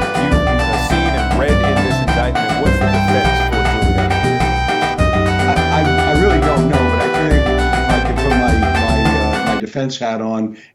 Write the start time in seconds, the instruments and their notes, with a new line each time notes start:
Already playing: nylon-string guitar G2, accordion B4
0.00 cavaquinho F4 G4 B4 D5, pandeiro, tamborim, shaker
0.14 nylon-string guitar F3 B3 D4, cavaquinho F4 G4 B4 D5, pandeiro, tamborim, shaker, surdo
0.31 fingered electric bass D2, nylon-string guitar D3, accordion D5, pandeiro, shaker, surdo
0.46 fingered electric bass B1, cavaquinho G4 B4 D5, pandeiro, tamborim, shaker
0.58 nylon-string guitar F3 B3 D4, cavaquinho F4 G4 B4 D5, accordion A5, pandeiro, shaker
0.73 pandeiro, tamborim, shaker, surdo
0.89 fingered electric bass C2, nylon-string guitar C3 E3 A3 D4, cavaquinho E4 A4 C5 E5, accordion G5, pandeiro, tamborim, shaker, surdo
1.06 pandeiro, tamborim, shaker
1.17 cavaquinho E4 A4 C5 E5, accordion F#5, pandeiro, shaker
1.31 nylon-string guitar E3 A3 D4, cavaquinho E4 A4 C5 E5, pandeiro, tamborim, shaker, surdo
1.48 fingered electric bass G2, nylon-string guitar G2, accordion D5, pandeiro, shaker, surdo
1.63 cavaquinho A4 C5 E5, pandeiro, tamborim, shaker
1.76 nylon-string guitar E3 A3 D4, cavaquinho E4 A4 C5 E5, accordion A5, pandeiro, tamborim, shaker
1.89 fingered electric bass C3, cavaquinho A4 C5 E5, pandeiro, shaker, surdo
2.07 fingered electric bass C2, nylon-string guitar C3 E3 A3 D4, cavaquinho E4 A4 C5 E5, accordion G5, pandeiro, tamborim, shaker, surdo
2.23 pandeiro, shaker
2.35 cavaquinho E4 A4 C5 E5, accordion F#5, pandeiro, tamborim
2.49 nylon-string guitar E3 A3 D4, cavaquinho E4 A4 C5 E5, pandeiro, tamborim, shaker, surdo
2.65 fingered electric bass G2, nylon-string guitar G2, accordion C5, pandeiro, shaker, surdo
2.81 fingered electric bass G2, nylon-string guitar E3 A3 D4, cavaquinho A4 C5 E5, pandeiro, tamborim, shaker
2.87 accordion A5
2.92 cavaquinho E4 A4 C5 E5, accordion G5, pandeiro
3.08 nylon-string guitar A3 D#4 G4, pandeiro, tamborim, shaker, surdo
3.24 fingered electric bass B1, nylon-string guitar B2, cavaquinho D#4 A4 B4 D#5, pandeiro, tamborim, shaker, surdo
3.40 pandeiro, tamborim, shaker
3.51 nylon-string guitar A3 D#4 G4, cavaquinho D#4 A4 B4 D#5, accordion F#5, pandeiro
3.65 cavaquinho D#4 A4 B4 D#5, pandeiro, tamborim, shaker, surdo
3.82 fingered electric bass F#2, nylon-string guitar F#2, pandeiro, shaker, surdo
3.96 nylon-string guitar A3 D#4 G4, cavaquinho A4 B4 D#5, pandeiro, tamborim, shaker
4.10 cavaquinho D#4 A4 B4 D#5, accordion G5, pandeiro, tamborim, shaker, surdo
4.23 fingered electric bass B2, nylon-string guitar A3 D#4 G4, cavaquinho A4 B4 D#5, pandeiro, shaker, surdo
4.40 fingered electric bass B1, nylon-string guitar B2 A3 D#4 G4, cavaquinho D#4 A4 B4 D#5, pandeiro, tamborim, shaker, surdo
4.56 pandeiro, shaker
4.68 nylon-string guitar A3 D#4 G4, cavaquinho D#4 A4 B4 D#5, pandeiro, tamborim, shaker
4.81 cavaquinho D#4 A4 B4 D#5, pandeiro, tamborim, shaker, surdo
4.98 nylon-string guitar F#2, fingered electric bass F#2, accordion D#5, pandeiro, shaker, surdo
5.13 fingered electric bass F#2, nylon-string guitar A3 D#4 G4, cavaquinho A4 B4 D#5, pandeiro, tamborim, shaker
5.26 cavaquinho D#4 A4 B4 D#5, accordion F#5, pandeiro, shaker
5.39 nylon-string guitar B3 D4 G4, pandeiro, tamborim, shaker, surdo
5.56 fingered electric bass E2, nylon-string guitar E3, cavaquinho D4 G4 B4 E5, accordion G5, pandeiro, tamborim, shaker, surdo
5.72 pandeiro, tamborim, shaker
5.84 nylon-string guitar B3 D4 G4, cavaquinho D4 G4 B4 E5, accordion F#5, pandeiro
5.98 cavaquinho D4 G4 B4 E5, pandeiro, tamborim, shaker, surdo
6.14 fingered electric bass B1, nylon-string guitar B2, pandeiro, shaker, surdo
6.28 nylon-string guitar B3 D4 G4, cavaquinho G4 B4 E5, pandeiro, tamborim, shaker
6.42 cavaquinho D4 G4 B4 E5, accordion E5, pandeiro, tamborim, shaker, surdo
6.55 fingered electric bass E3, nylon-string guitar B3 D4 G4, cavaquinho G4 B4 E5, pandeiro, shaker, surdo
6.72 fingered electric bass E2, nylon-string guitar E3 B3 D4, cavaquinho D4 G4 B4 E5, accordion B4, pandeiro, tamborim, shaker, surdo
6.89 pandeiro, shaker
7.00 nylon-string guitar B3 D4 G4, cavaquinho D4 G4 B4 E5, pandeiro, tamborim, shaker
7.14 cavaquinho D4 G4 B4 E5, pandeiro, tamborim, shaker, surdo
7.30 fingered electric bass B1, nylon-string guitar B2, accordion D5, pandeiro, shaker, surdo
7.46 fingered electric bass B1, nylon-string guitar B3 D4 G4, cavaquinho G4 B4 E5, pandeiro, tamborim, shaker
7.58 cavaquinho D4 G4 B4 E5, accordion F#5, pandeiro, shaker
7.72 nylon-string guitar C4 G4 B4, pandeiro, tamborim, shaker, surdo
7.89 fingered electric bass A1, nylon-string guitar A3, cavaquinho A4 C5 E5 G5, accordion G5, pandeiro, tamborim, shaker, surdo
8.05 pandeiro, tamborim, shaker
8.16 nylon-string guitar C4 G4 B4, cavaquinho A4 C5 E5 G5, accordion A5, pandeiro, shaker
8.30 cavaquinho A4 C5 E5 G5, accordion G5, pandeiro, tamborim, shaker, surdo
8.47 fingered electric bass E2, nylon-string guitar E3, pandeiro, shaker, surdo
8.61 nylon-string guitar C4 G4 B4, cavaquinho C5 E5 G5, pandeiro, tamborim, shaker
8.74 cavaquinho A4 C5 E5 G5, accordion A5, pandeiro, tamborim, shaker, surdo
8.88 fingered electric bass C#2, nylon-string guitar C4 F#4 B4, cavaquinho C5 E5 G5, pandeiro, shaker, surdo
9.04 fingered electric bass D2, nylon-string guitar D3, cavaquinho D4 C5 D5 F#5, pandeiro, tamborim, shaker, surdo
9.21 pandeiro, shaker
9.33 nylon-string guitar C4 F#4 B4, cavaquinho D4 C5 D5 F#5, accordion F#5, pandeiro, tamborim, shaker
9.46 cavaquinho D4 C5 D5 F#5, pandeiro, tamborim, shaker, surdo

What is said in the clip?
you've uh, seen and read in this indictment. What's the defense for Giuliani here? I, I, I really don't know, but I think if I could put my my uh, my defense hat on,